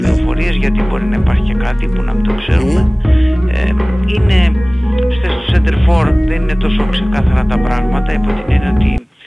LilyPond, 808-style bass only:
\new Staff \with { instrumentName = "808-style bass" } { \clef bass \time 4/4 \key ees \minor \tempo 4 = 160 ees,,2~ ees,,16 f,,8. ees,,16 ees,,8.~ | ees,,2~ ees,,16 r16 bes,,8. ees,,8. | b,,2. b,,16 b,,8.~ | b,,2~ b,,16 r16 b,,8. b,,8 b,16 |
ees,,2~ ees,,16 f,,8. ees,,16 ees,,8.~ | ees,,2~ ees,,16 r16 bes,,8. ees,,8. | }